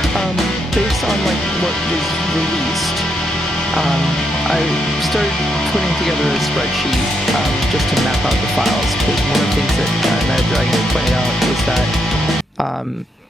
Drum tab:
CC |x-x-x---|--------|--------|--------|
RD |--------|--------|--------|--------|
SD |--o---oo|--------|--------|--------|
BD |o---oo--|--------|--------|--------|

CC |--------|x-------|--------|--------|
RD |--------|-xxxxxxx|xxxxxxxx|xxxxxxxx|
SD |--------|--o---o-|--o---o-|--o---o-|
BD |--------|o--ooo-o|o--ooo-o|o--ooo-o|

CC |--------|
RD |xxxxxx--|
SD |--o----o|
BD |o--oooo-|